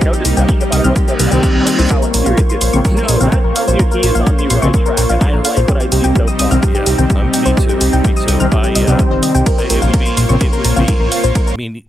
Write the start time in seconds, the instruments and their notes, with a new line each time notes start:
Already playing: analog synth pad C3 G3 D#4
0.01 analog synth pad A#3, synth arpeggio sound G4, kick, shaker
0.13 synth arpeggio sound G4, shaker
0.25 analog synth bass C2, synth arpeggio sound G4, open hi-hat, shaker
0.37 analog synth bass C2, synth arpeggio sound G5, shaker
0.49 synth arpeggio sound G4, kick, shaker
0.61 synth arpeggio sound G4, shaker
0.72 analog synth bass C2, synth arpeggio sound D#6, open hi-hat, shaker
0.84 analog synth bass C2, analog polysynth D#3 G3 C4, synth arpeggio sound F6, shaker
0.96 synth arpeggio sound G4, kick, reverse cymbal, shaker
1.08 synth arpeggio sound G4, shaker
1.19 analog synth bass C2, synth arpeggio sound G4, open hi-hat, shaker
1.31 analog synth bass C2, analog polysynth D#3 G3 C4, synth arpeggio sound G5, shaker
1.43 synth arpeggio sound G4, kick, shaker
1.55 analog synth bass C2, synth arpeggio sound G4
1.67 synth arpeggio sound G5, open hi-hat, shaker
1.79 analog synth bass C2, synth arpeggio sound C5, shaker
1.90 analog synth pad F4 C5 C#5, synth arpeggio sound A#4, kick, shaker
2.02 synth arpeggio sound A#4, shaker
2.14 analog synth bass A#1, synth arpeggio sound A#4, open hi-hat, shaker
2.26 analog synth bass A#1, synth arpeggio sound F5, shaker
2.38 synth arpeggio sound A#4, kick, shaker
2.50 synth arpeggio sound C6, shaker
2.61 analog synth bass A#1, synth arpeggio sound C6, open hi-hat, shaker
2.73 analog synth bass A#1, analog polysynth C#3 A#3 C4, synth arpeggio sound C#6, shaker
2.85 synth arpeggio sound A#4, kick, shaker
2.97 synth arpeggio sound A#4, shaker
3.08 analog synth bass A#1, synth arpeggio sound A#4, open hi-hat, shaker
3.20 analog synth bass A#1, analog polysynth C#3 A#3 C4, synth arpeggio sound F5, shaker
3.32 synth arpeggio sound A#4, kick, shaker
3.44 analog synth bass A#1, synth arpeggio sound A#4
3.56 synth arpeggio sound F5, open hi-hat, shaker
3.68 analog synth bass A#1, synth arpeggio sound C5, shaker
3.79 synth arpeggio sound A#4, kick, shaker
3.91 synth arpeggio sound A#4, shaker
4.03 analog synth bass A#1, synth arpeggio sound A#4, open hi-hat, shaker
4.15 analog synth bass A#1, synth arpeggio sound F5, shaker
4.27 synth arpeggio sound A#4, kick, shaker
4.39 synth arpeggio sound C6, shaker
4.50 analog synth bass A#1, synth arpeggio sound C6, open hi-hat, shaker
4.62 analog synth bass A#1, analog polysynth C#3 A#3 C4, synth arpeggio sound C#6, shaker
4.74 synth arpeggio sound A#4, kick, shaker
4.86 synth arpeggio sound A#4, shaker
4.97 analog synth bass A#1, synth arpeggio sound A#4, open hi-hat, shaker
5.09 analog synth bass A#1, synth arpeggio sound F5, shaker
5.21 synth arpeggio sound A#4, kick, shaker
5.33 analog synth bass A#1, synth arpeggio sound A#4
5.45 synth arpeggio sound F5, open hi-hat, shaker
5.57 analog synth bass A#1, synth arpeggio sound C5, shaker
5.68 analog synth pad C3 G3 C4 D#4, synth arpeggio sound G4, kick, shaker
5.80 synth arpeggio sound G4, shaker
5.92 analog synth bass C2, synth arpeggio sound G4, open hi-hat, shaker
6.04 analog synth bass C2, synth arpeggio sound G5, shaker
6.16 synth arpeggio sound G4, kick, shaker
6.27 synth arpeggio sound D#6, shaker
6.39 analog synth bass C2, synth arpeggio sound D#6, open hi-hat, shaker
6.51 analog synth bass C2, analog polysynth D#3 G3 C4, synth arpeggio sound F6, shaker
6.63 synth arpeggio sound G4, kick, shaker
6.75 synth arpeggio sound G4, shaker
6.86 analog synth bass C2, synth arpeggio sound G4, open hi-hat, shaker
6.98 analog synth bass C2, analog polysynth D#3 G3 C4, synth arpeggio sound G5, shaker
7.10 synth arpeggio sound G4, kick, shaker
7.22 analog synth bass C2, synth arpeggio sound G4
7.34 synth arpeggio sound G5, open hi-hat, shaker
7.46 analog synth bass C2, synth arpeggio sound C5, shaker
7.57 synth arpeggio sound G4, kick, shaker
7.69 synth arpeggio sound G4, shaker
7.81 analog synth bass C2, synth arpeggio sound G4, open hi-hat, shaker
7.93 analog synth bass C2, synth arpeggio sound G5, shaker
8.05 synth arpeggio sound G4, kick, shaker
8.16 synth arpeggio sound D#6, shaker
8.28 analog synth bass C2, synth arpeggio sound D#6, open hi-hat, shaker
8.40 analog synth bass C2, analog polysynth D#3 G3 C4, synth arpeggio sound F6, shaker
8.52 synth arpeggio sound G4, kick, shaker
8.64 synth arpeggio sound G4, shaker
8.75 analog synth bass C2, synth arpeggio sound D#5, open hi-hat, shaker
8.87 analog synth bass C2, analog polysynth D#3 G3 C4, synth arpeggio sound G4, shaker
8.99 synth arpeggio sound C5, kick, shaker
9.11 analog synth bass G1, synth arpeggio sound C5
9.23 synth arpeggio sound D#5, open hi-hat, shaker
9.35 analog synth bass C2, synth arpeggio sound G5, shaker
9.46 analog synth pad A#3 F4 C5 C#5, synth arpeggio sound A#4, kick, ride, shaker
9.58 synth arpeggio sound A#4, shaker
9.70 analog synth bass A#1, synth arpeggio sound A#4, open hi-hat, shaker
9.82 analog synth bass A#1, synth arpeggio sound F5, shaker
9.94 synth arpeggio sound A#4, kick, ride, shaker
10.06 synth arpeggio sound C6, shaker
10.17 analog synth bass A#1, synth arpeggio sound C6, open hi-hat, shaker
10.29 analog synth bass A#1, analog polysynth C#3 A#3 C4, synth arpeggio sound C#6, shaker
10.41 synth arpeggio sound A#4, kick, ride, shaker
10.53 synth arpeggio sound A#4, shaker
10.64 analog synth bass A#1, synth arpeggio sound A#4, open hi-hat, shaker
10.76 analog synth bass A#1, analog polysynth C#3 A#3 C4, synth arpeggio sound F5, shaker
10.88 synth arpeggio sound A#4, kick, ride, shaker
11.00 analog synth bass A#1, synth arpeggio sound A#4
11.12 synth arpeggio sound F5, open hi-hat, shaker
11.24 analog synth bass A#1, synth arpeggio sound C5, shaker
11.35 synth arpeggio sound A#4, kick, ride, shaker
11.47 synth arpeggio sound A#4, shaker